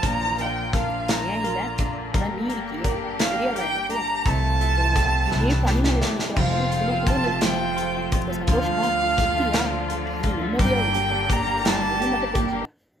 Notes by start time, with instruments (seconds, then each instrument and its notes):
Already playing: nylon-string guitar F3 F4 A4, string section F3 F4, clean electric guitar A3 C4 F4
0.03 upright bass A#1, nylon-string guitar A#2, string section D3 A#3, clean electric guitar F3, violin A#5, kick, closed hi-hat
0.38 clean electric guitar A#3, nylon-string guitar D4, violin G5, closed hi-hat
0.73 clean electric guitar D4, nylon-string guitar A#4, violin F5, kick, snare, closed hi-hat
1.08 clean electric guitar A#3, nylon-string guitar D4, violin A#5, snare, closed hi-hat
1.44 clean electric guitar F4, nylon-string guitar A#4, closed hi-hat
1.78 clean electric guitar D4, nylon-string guitar D4, kick, closed hi-hat
2.14 upright bass G1, nylon-string guitar G2, string section G3 G4, clean electric guitar A#3, kick, closed hi-hat
2.49 clean electric guitar A#3, nylon-string guitar D4, closed hi-hat
2.84 clean electric guitar D4, nylon-string guitar A#4, kick, closed hi-hat
3.19 clean electric guitar A#3, nylon-string guitar D4, violin F5, snare, closed hi-hat
3.54 clean electric guitar G4, nylon-string guitar A#4, violin G5, closed hi-hat
3.89 nylon-string guitar D4, clean electric guitar D4, violin A#5, closed hi-hat
4.25 upright bass C2, nylon-string guitar C3, string section C3 F3 A3 F4, clean electric guitar A3, violin A5, kick, closed hi-hat
4.61 clean electric guitar A3, nylon-string guitar F4, closed hi-hat
4.96 clean electric guitar C4, nylon-string guitar A4, kick, snare, closed hi-hat
5.31 upright bass C2, nylon-string guitar C3, string section E3 G3 D4, clean electric guitar E3, snare
5.49 snare
5.66 clean electric guitar G4, nylon-string guitar G4, snare
5.84 snare
6.00 clean electric guitar D4, nylon-string guitar E4, snare
6.19 snare
6.36 upright bass F1, string section C3 F3 A3 F4, clean electric guitar F3 F4, nylon-string guitar F3, violin F5, kick, crash
6.53 clean electric guitar C4, nylon-string guitar F4
6.71 clean electric guitar F4, nylon-string guitar A4, closed hi-hat
6.89 clean electric guitar C4, nylon-string guitar F4
7.06 nylon-string guitar C4, clean electric guitar F4, violin A5, kick, closed hi-hat
7.24 clean electric guitar A3, nylon-string guitar F4
7.41 clean electric guitar F3 F4, nylon-string guitar F3, violin G5, snare, closed hi-hat
7.59 clean electric guitar C4, nylon-string guitar F4
7.77 clean electric guitar F4, nylon-string guitar A4, closed hi-hat
7.94 clean electric guitar C4, nylon-string guitar F4
8.12 nylon-string guitar C4, clean electric guitar F4, kick, closed hi-hat
8.30 clean electric guitar A3, nylon-string guitar F4
8.47 upright bass D2, nylon-string guitar D3, string section D3 F4, clean electric guitar F3 F4, violin F5, kick, closed hi-hat
8.65 clean electric guitar D4, nylon-string guitar F4
8.83 clean electric guitar F4, nylon-string guitar A4, closed hi-hat
9.00 clean electric guitar D4, nylon-string guitar F4
9.17 nylon-string guitar D4, clean electric guitar F4, kick, snare, closed hi-hat
9.35 clean electric guitar A3, nylon-string guitar F4
9.53 nylon-string guitar D3, clean electric guitar F3 F4, snare, closed hi-hat
9.70 clean electric guitar D4, nylon-string guitar F4
9.88 clean electric guitar F4, nylon-string guitar A4, closed hi-hat
10.06 clean electric guitar D4, nylon-string guitar F4
10.23 nylon-string guitar D4, clean electric guitar F4, kick, closed hi-hat
10.41 clean electric guitar A3, nylon-string guitar F4
10.59 upright bass G1, nylon-string guitar G2, string section G3 A#3 G4, clean electric guitar A#3 G4, violin G5, kick, closed hi-hat
10.76 clean electric guitar D4, nylon-string guitar D4
10.93 clean electric guitar G4, nylon-string guitar G4, closed hi-hat
11.11 clean electric guitar D4, nylon-string guitar D4
11.29 nylon-string guitar A#3, clean electric guitar G4, violin A#5, kick, closed hi-hat
11.46 clean electric guitar A#3, nylon-string guitar D4
11.64 nylon-string guitar G2, clean electric guitar A#3 G4, violin A5, snare, closed hi-hat
11.82 clean electric guitar D4, nylon-string guitar D4
12.00 clean electric guitar G4, nylon-string guitar G4, closed hi-hat
12.18 nylon-string guitar D4, clean electric guitar D4
12.35 nylon-string guitar A#3, clean electric guitar G4, kick, closed hi-hat
12.52 clean electric guitar A#3, nylon-string guitar D4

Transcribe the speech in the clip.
என்றாள். ஏன் இல்லை? அதான் நீ இருக்கியே. தெரியாதா எனக்கு? இப்போ உனக்கு அப்படியே பனிமலையில் நிற்கிற மாதிரி குழு குழுன்னு இருக்குமே. இப்போ சந்தோஷமா? திருப்தியா? நீ நிம்மதியாக இரு. ஆனால் ஒன்று மட்டும் தெரிஞ்சுக்க.